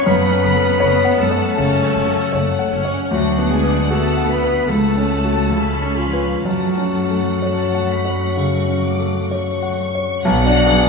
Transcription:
0.06 double bass section F#1, grand piano F#2, viola section A3, cello section B3, clarinet B4, violin section F#5 B5
0.31 grand piano C#4
0.44 double bass section F#1, viola section B3, violin section F#5
0.56 grand piano A4
0.80 double bass section F#1, grand piano C#5, violin section F#5
1.05 grand piano F#5
1.19 double bass section F#1, cello section A3, clarinet A4, violin section F#5 A5
1.31 grand piano C#5
1.58 double bass section F#1, grand piano C#3, viola section C#4, violin section F#5
1.82 grand piano C#4
1.97 double bass section F#1, violin section F#5
2.07 grand piano A4
2.33 double bass section F#1, viola section A3, grand piano C#5, violin section F#5
2.59 grand piano F#5
2.72 double bass section F#1, viola section C#4, violin section F#5
2.85 grand piano C#5
3.11 grand piano D2, double bass section D2, cello section F#3, viola section D4, clarinet F#4, violin section F#5
3.38 grand piano B3
3.51 cello section G#3, clarinet G#4, violin section G#5
3.63 grand piano B4
3.89 cello section A3, viola section B3, grand piano F#4, clarinet A4, violin section A5
4.17 grand piano F#5
4.29 cello section B3, clarinet B4, violin section B5
4.44 grand piano B4
4.68 grand piano C#2, double bass section C#2, cello section A3, viola section A3, clarinet A4, violin section F#5 A5
4.97 grand piano C#4
5.25 grand piano F#4 A4
5.50 grand piano C#2, viola section C#4, violin section B5
5.82 grand piano C#4
5.96 cello section F3, clarinet F4, violin section F5
6.13 grand piano F4 B4
6.44 double bass section F#2, grand piano F#2, cello section F#3, viola section A3, clarinet F#4, violin section F#5 A5
6.78 grand piano C#4
7.11 grand piano A4
7.42 grand piano C#5, violin section A5
7.74 grand piano F#5
7.89 violin section B5
8.05 grand piano C#5
8.36 grand piano C#3, violin section C#6
8.68 grand piano C#4
8.84 violin section D6
8.99 grand piano A4
9.30 grand piano C#5, violin section C#6
9.63 grand piano F#5
9.95 grand piano C#5
10.24 grand piano B1, double bass section B1, cello section F#3, violin section B3 D5 F#5
10.46 grand piano D4, violin section D4
10.66 grand piano B3, violin section G#4

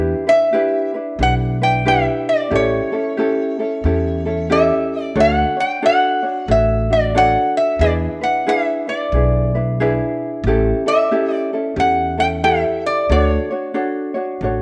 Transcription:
Already playing: upright bass E2, ukulele D4 E4 G4 B4
0.27 ukulele D4 E4 B4, resonator guitar played with a steel bar E5
0.53 ukulele D4 E4 G4 B4
0.94 ukulele D4 E4 B4
1.19 upright bass B1, ukulele D4 E4 G4 B4, resonator guitar played with a steel bar F#5
1.62 ukulele D4 E4 B4, resonator guitar played with a steel bar G5
1.85 ukulele D4 E4 G4 B4, resonator guitar played with a steel bar E5
2.29 resonator guitar played with a steel bar D5
2.50 upright bass A1, ukulele C#4 E4 G4 A4
2.56 resonator guitar played with a steel bar C#5
2.92 ukulele C#4 E4 A4
3.17 ukulele C#4 E4 G4 A4
3.59 ukulele C#4 E4 A4
3.84 upright bass E2, ukulele C#4 E4 G4 A4
4.25 ukulele C#4 E4 A4
4.50 ukulele C#4 E4 G4 A4, resonator guitar played with a steel bar E5
5.03 resonator guitar played with a steel bar D5
5.15 upright bass D2, ukulele D4 F#4 A4 C#5
5.20 resonator guitar played with a steel bar F#5
5.56 ukulele D4 C#5, resonator guitar played with a steel bar G5
5.82 ukulele D4 F#4 A4 C#5, resonator guitar played with a steel bar F#5
6.23 ukulele D4 F#4 C#5
6.48 upright bass A1, ukulele D4 F#4 A4 C#5, resonator guitar played with a steel bar E5
6.90 ukulele D4 F#4, resonator guitar played with a steel bar D5
7.15 ukulele D4 F#4 A4 C#5, resonator guitar played with a steel bar F#5
7.57 resonator guitar played with a steel bar E5
7.79 upright bass E2, ukulele D4 E4 G#4 B4, resonator guitar played with a steel bar D5
8.21 ukulele D4 E4 B4, resonator guitar played with a steel bar F#5
8.46 ukulele D4 E4 G#4 B4, resonator guitar played with a steel bar E5
8.88 ukulele D4 E4 B4, resonator guitar played with a steel bar D5
9.12 upright bass B1, ukulele D4 E4 G#4 B4
9.55 ukulele D4 E4 B4
9.80 ukulele D4 E4 G#4 B4
10.44 upright bass A1, ukulele C#4 G4
10.48 ukulele E4 A4
10.86 ukulele C#4 E4 A4, resonator guitar played with a steel bar E5
11.11 ukulele C#4 E4 G4 A4
11.34 resonator guitar played with a steel bar D5
11.53 ukulele C#4 E4 A4
11.76 upright bass E2, ukulele C#4 E4 G4 A4, resonator guitar played with a steel bar F#5
12.17 ukulele C#4 E4 A4, resonator guitar played with a steel bar G5
12.43 ukulele E4 G4 A4, resonator guitar played with a steel bar E5
12.86 resonator guitar played with a steel bar D5
13.10 upright bass D2, ukulele D4 F#4 A4 C#5, resonator guitar played with a steel bar D5
13.23 resonator guitar played with a steel bar C#5
13.51 ukulele D4 F#4 C#5
13.74 ukulele D4 F#4 A4 C#5
14.14 ukulele D4 F#4 C#5
14.41 upright bass A1, ukulele D4 F#4 A4 C#5

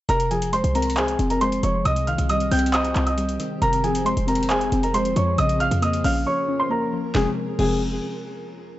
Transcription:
0.09 808-style bass F1, synth pluck C3, ambient pad F3 C4 G#4, grand piano A#4 A#5, closed hi-hat
0.20 closed hi-hat
0.31 synth pluck F3, grand piano G#4 G#5, closed hi-hat
0.42 closed hi-hat
0.53 synth pluck G#3, grand piano C5 C6, closed hi-hat
0.64 808-style bass C2, closed hi-hat
0.75 synth pluck C4, grand piano A#4 A#5, closed hi-hat
0.82 closed hi-hat
0.90 closed hi-hat
0.97 grand piano G#4 G#5, synth pluck C5, clap, closed hi-hat
1.08 closed hi-hat
1.19 808-style bass F1, synth pluck C4, closed hi-hat
1.30 grand piano A#4 A#5, closed hi-hat
1.41 synth pluck G#3, grand piano C5 C6, closed hi-hat
1.52 closed hi-hat
1.63 808-style bass F1, synth pluck F3, grand piano C#5 C#6, closed hi-hat
1.85 808-style bass C2, synth pluck C3, ambient pad D#3 C4 G4, grand piano D#5 D#6, closed hi-hat
1.96 closed hi-hat
2.07 synth pluck D#3, grand piano F5 F6, closed hi-hat
2.18 808-style bass C2, closed hi-hat
2.29 synth pluck G3, grand piano D#5 D#6, closed hi-hat
2.40 closed hi-hat
2.51 808-style bass C2, synth pluck C4, grand piano G5 G6, closed hi-hat, open hi-hat
2.59 closed hi-hat
2.66 closed hi-hat
2.73 synth pluck C5, grand piano D#5 D#6, clap, closed hi-hat
2.85 closed hi-hat
2.96 808-style bass C2, synth pluck C4, clap, closed hi-hat
3.07 grand piano D#5 D#6, closed hi-hat
3.18 synth pluck G3, closed hi-hat
3.29 closed hi-hat
3.40 synth pluck D#3, closed hi-hat
3.62 808-style bass F1, synth pluck C3, ambient pad F3 G#4, grand piano A#4 A#5, closed hi-hat
3.73 closed hi-hat
3.84 synth pluck F3, grand piano G#4 G#5, closed hi-hat
3.95 closed hi-hat
4.05 synth pluck G#3, grand piano C5 C6, closed hi-hat
4.17 808-style bass F1, closed hi-hat
4.27 synth pluck C4, grand piano A#4 A#5, closed hi-hat
4.35 closed hi-hat
4.43 closed hi-hat
4.50 grand piano G#4 G#5, synth pluck C5, clap, closed hi-hat
4.61 closed hi-hat
4.72 808-style bass F1, synth pluck C4, closed hi-hat
4.83 grand piano A#4 A#5, closed hi-hat
4.94 synth pluck G#3, grand piano C5 C6, closed hi-hat
5.05 closed hi-hat
5.16 808-style bass F2, synth pluck F3, grand piano C#5 C#6, closed hi-hat
5.38 808-style bass A#1, synth pluck C#3, ambient pad C#4 A#4, grand piano D#5 D#6, closed hi-hat
5.49 closed hi-hat
5.60 synth pluck F3, grand piano F5 F6, closed hi-hat
5.71 808-style bass F2, closed hi-hat
5.82 synth pluck A#3, grand piano D#5 D#6, closed hi-hat
5.93 closed hi-hat
6.04 808-style bass A#1, synth pluck C#4, grand piano F5 F6, open hi-hat
6.26 synth pluck C#5, grand piano C#5 C#6
6.48 synth pluck C#4
6.60 grand piano C5 C6
6.69 synth pluck A#3, grand piano A#4 A#5
6.93 synth pluck F3
7.15 808-style bass F1, synth pluck C3 F3 G#3 C4, grand piano G#4, snare
7.59 808-style bass F1, synth pluck C3 F3 G#3 C4, grand piano G#4, crash

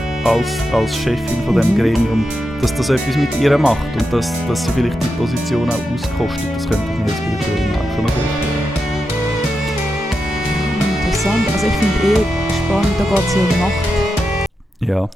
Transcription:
Already playing: picked electric bass D2, clean electric guitar D3, pedal steel guitar D4 A4 F#5 C#6, cello F#4, felt piano C#5
0.24 clean electric guitar A3, closed hi-hat
0.58 clean electric guitar D3, felt piano E5, kick, closed hi-hat
0.93 cello E4, closed hi-hat
1.26 clean electric guitar D3, felt piano D5, closed hi-hat
1.62 closed hi-hat
1.95 picked electric bass D2, clean electric guitar D3, pedal steel guitar G3 B5, cello D4, felt piano D5, kick, closed hi-hat
2.29 clean electric guitar G3, closed hi-hat
2.63 clean electric guitar D3, cello D4, felt piano E5, kick, closed hi-hat
2.96 clean electric guitar B3, cello F#4, closed hi-hat
3.31 clean electric guitar D3, cello E4, felt piano D5, closed hi-hat
3.64 clean electric guitar B3, cello D4, closed hi-hat
3.97 clean electric guitar E2, picked electric bass E2, cello B3, pedal steel guitar E4 F#5 G#5, felt piano D5, kick, closed hi-hat
4.32 clean electric guitar G#3, closed hi-hat
4.66 clean electric guitar F#3, felt piano E5, kick, closed hi-hat
5.01 clean electric guitar D4, cello D4, snare, closed hi-hat
5.35 clean electric guitar F#3, felt piano D5, closed hi-hat
5.69 clean electric guitar D4, closed hi-hat
6.02 clean electric guitar E2, picked electric bass E2, cello C#4, pedal steel guitar C#5 E5 A5, felt piano C#5, kick, closed hi-hat
6.37 clean electric guitar C#4, closed hi-hat
6.71 clean electric guitar A3, felt piano E5, kick, closed hi-hat
6.75 cello E4
7.07 cello G4, snare
7.39 clean electric guitar A3, cello F#4, felt piano C#5, snare
7.57 kick
7.74 cello E4, clean electric guitar G4, kick
8.05 picked electric bass D2, clean electric guitar D3, pedal steel guitar D4 A4 F#5 C#6, cello D4, felt piano C#5, kick, snare, crash
8.41 picked electric bass D2, ride
8.76 picked electric bass D2, clean electric guitar D3, cello F#4, felt piano D5, kick, snare, ride
9.09 picked electric bass A1, clean electric guitar A3, cello B4, ride
9.43 picked electric bass D2, cello A4, felt piano C#5, snare, ride
9.78 clean electric guitar A3, cello G4, ride
10.10 picked electric bass D2, clean electric guitar D3, pedal steel guitar G3 B5, cello F#4, felt piano D5, kick, snare, ride
10.45 picked electric bass D2, ride
10.79 picked electric bass D2, clean electric guitar D3, cello F#4, felt piano E5, snare, ride
11.13 picked electric bass A1, clean electric guitar G3, cello A4, ride
11.46 picked electric bass D2, cello G4, felt piano D5, snare, ride
11.80 clean electric guitar G3, cello F#4, ride
12.15 picked electric bass E1, clean electric guitar E2, cello E4, pedal steel guitar F#4 E5 G#5 D6, felt piano D5, kick, snare, ride
12.49 picked electric bass E1, ride
12.82 picked electric bass E1, clean electric guitar F#3, cello G#4, felt piano E5, kick, snare, ride
13.16 picked electric bass B1, cello B4, ride
13.50 picked electric bass E1, clean electric guitar E4, cello A4, felt piano D5, snare, ride
13.84 clean electric guitar G#3, cello G#4, ride
14.17 picked electric bass E1, clean electric guitar E3, cello G4, pedal steel guitar A4 A5 C#6, felt piano C#5, kick, snare, ride

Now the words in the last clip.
als, als Chefin von dem mhm. Gremium, dass das etwas mit ihr macht und dass, dass sie vielleicht die Position auch auskostet. Das könnte ich mir jetzt bei der Corim auch schon noch vorstellen. Ja, noch interessant. Also ich finde eh spannend, da geht es ja um Macht. Ja.